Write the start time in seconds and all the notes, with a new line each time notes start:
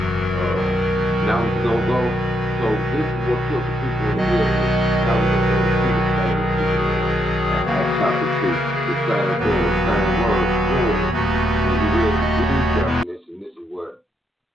Already playing: F#1 F#2 E3 F#3 F#4 A#4
0.54 B1 B2 D#3 F#3 F#4 A#4
1.46 B4
4.17 B1 B2 D#3 F#3 F#4 D#5
5.05 B4
5.93 F#4
6.15 A#4
6.35 G#4
6.57 A#4
6.77 G#4
7.66 C#3 E3 A#3 F#4
8.52 A#4
8.74 G#4
8.96 A#4
9.39 D#1 D#2 F#3 B3 F#4 B4
10.27 B4
10.93 C#5
11.13 D#1 D#2 A3 B3 F#4 B4
11.79 C#5
11.99 E5
12.21 D#5
12.42 C#5
12.86 E1 E2 G#3 B3 E4 B4